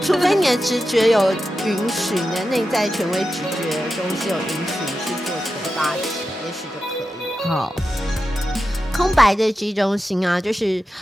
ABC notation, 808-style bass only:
X:1
M:4/4
L:1/16
Q:"Swing 16ths" 1/4=155
K:Elyd
V:1 name="808-style bass" clef=bass
z4 B,,,6 B,,,2 B,,, B,,,3 | z4 F,,,8- F,,,2 F,,, z | z4 F,,,6- F,,, F,,,2 F,,,3 | z16 |
z16 | D,,,4 D,,,8- D,,,2 D,,, z |]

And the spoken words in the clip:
除非你的直觉有。允许你的内在权威直觉中心有允许你去做这个发起，也许就可以了。好，嗯，空白的 G 中心啊，就是